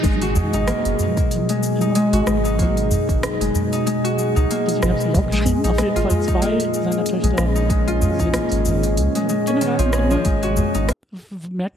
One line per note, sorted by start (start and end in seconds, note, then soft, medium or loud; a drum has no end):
0.00 0.42 G#1 loud
0.00 5.14 B2 medium
0.00 10.93 G#3 medium
0.00 0.35 G#3 loud
0.00 0.67 A#3 medium
0.00 1.45 C#4 medium
0.00 0.54 D#4 medium
0.00 0.19 F4 medium
0.00 10.93 G#4 medium
0.00 kick loud
0.00 open hi-hat medium
0.00 cabasa soft
0.13 5.14 F#3 medium
0.21 2.13 F#4 loud
0.21 open hi-hat soft
0.35 1.48 G#3 medium
0.35 udu loud
0.35 cabasa medium
0.53 0.71 G#1 medium
0.53 1.81 D#4 loud
0.53 open hi-hat soft
0.53 cabasa soft
0.68 2.58 A#3 medium
0.68 cross-stick medium
0.68 open hi-hat medium
0.68 cabasa soft
0.85 0.94 F#1 medium
0.85 open hi-hat soft
0.99 udu medium
0.99 cabasa medium
1.17 kick loud
1.17 open hi-hat soft
1.17 cabasa soft
1.31 6.89 D#4 medium
1.31 open hi-hat medium
1.31 cabasa soft
1.49 1.94 G#3 medium
1.49 open hi-hat soft
1.63 cabasa medium
1.81 2.45 D#4 medium
1.81 cabasa soft
1.95 2.26 G#3 loud
1.95 open hi-hat medium
1.95 cabasa soft
2.13 2.21 G#1 medium
2.13 4.04 F#4 medium
2.13 open hi-hat soft
2.27 2.97 G#1 medium
2.27 3.39 G#3 medium
2.27 cross-stick medium
2.27 cabasa medium
2.45 3.72 D#4 loud
2.45 cabasa soft
2.59 4.50 A#3 medium
2.59 kick loud
2.59 open hi-hat medium
2.59 cabasa soft
2.77 open hi-hat soft
2.91 udu medium
2.91 cabasa medium
3.09 3.27 G#1 medium
3.09 kick loud
3.09 open hi-hat soft
3.09 cabasa soft
3.23 cross-stick medium
3.23 open hi-hat medium
3.23 cabasa soft
3.41 3.49 F#1 medium
3.41 3.85 G#3 medium
3.41 open hi-hat soft
3.54 udu medium
3.54 cabasa medium
3.73 4.36 D#4 medium
3.73 open hi-hat soft
3.73 cabasa soft
3.86 4.17 G#3 loud
3.86 open hi-hat medium
3.86 cabasa soft
4.04 6.02 F#4 loud
4.04 open hi-hat soft
4.19 5.19 G#3 medium
4.19 cabasa medium
4.36 4.45 C#2 loud
4.36 5.64 D#4 loud
4.36 cabasa soft
4.51 6.41 A#3 medium
4.51 open hi-hat medium
4.51 cabasa soft
4.69 open hi-hat soft
4.82 4.93 G#1 medium
4.82 cross-stick medium
4.82 cabasa medium
5.01 cabasa soft
5.14 5.53 A#1 loud
5.14 10.25 A#2 medium
5.14 kick loud
5.14 open hi-hat medium
5.14 cabasa soft
5.32 5.77 G#3 medium
5.32 open hi-hat soft
5.46 udu loud
5.46 cabasa medium
5.64 5.82 A#1 medium
5.64 6.27 D#4 medium
5.64 open hi-hat soft
5.64 cabasa soft
5.73 10.25 F3 medium
5.78 6.09 G#3 loud
5.78 cross-stick medium
5.78 open hi-hat medium
5.78 cabasa soft
5.96 6.04 G#1 medium
5.96 7.87 F4 loud
5.96 open hi-hat soft
6.10 7.22 G#3 medium
6.10 udu medium
6.10 cabasa medium
6.28 7.55 D#4 loud
6.28 kick loud
6.28 open hi-hat soft
6.28 cabasa soft
6.42 8.33 A#3 medium
6.42 open hi-hat medium
6.42 cabasa soft
6.60 open hi-hat soft
6.74 10.93 C#4 medium
6.74 cabasa medium
6.92 cabasa soft
7.06 open hi-hat medium
7.06 cabasa soft
7.23 7.32 A#1 medium
7.23 7.68 G#3 medium
7.23 open hi-hat soft
7.38 8.08 A#1 medium
7.38 cross-stick medium
7.38 cabasa medium
7.55 8.19 D#4 medium
7.55 cabasa soft
7.70 8.01 G#3 loud
7.70 kick loud
7.70 open hi-hat medium
7.70 cabasa soft
7.87 10.40 F4 loud
7.87 open hi-hat soft
8.02 9.14 G#3 medium
8.02 udu medium
8.02 cabasa medium
8.19 8.37 A#1 medium
8.19 10.74 D#4 medium
8.19 kick loud
8.19 open hi-hat soft
8.19 cabasa soft
8.33 10.88 A#3 medium
8.33 cross-stick medium
8.33 open hi-hat medium
8.33 cabasa soft
8.51 8.99 G#1 medium
8.51 open hi-hat soft
8.65 udu medium
8.65 cabasa medium
8.83 open hi-hat soft
8.83 cabasa soft
8.97 9.08 C#2 medium
8.97 open hi-hat medium
8.97 cabasa soft
9.15 9.28 G#3 medium
9.15 open hi-hat soft
9.29 9.66 G#3 medium
9.29 cabasa medium
9.47 10.93 C#4 loud
9.47 open hi-hat soft
9.47 cabasa soft
9.61 10.30 D#3 medium
9.61 open hi-hat medium
9.61 cabasa soft
9.79 10.16 A#1 medium
9.79 10.10 F3 loud
9.79 open hi-hat soft
9.93 10.93 G#4 medium
9.93 cross-stick medium
9.93 cabasa medium
10.11 10.30 F3 medium
10.11 cabasa soft
10.24 10.63 G#1 loud
10.24 10.93 B2 medium
10.24 10.55 G#3 loud
10.24 kick loud
10.24 open hi-hat medium
10.24 cabasa soft
10.43 10.93 F#4 loud
10.43 open hi-hat soft
10.57 10.93 G#3 medium
10.57 udu loud
10.57 cabasa medium
10.64 10.93 F#3 medium
10.75 10.92 G#1 medium
10.75 10.93 D#4 medium
10.75 open hi-hat soft
10.75 cabasa soft
10.89 10.93 A#3 medium
10.89 cross-stick medium
10.89 open hi-hat medium
10.89 cabasa soft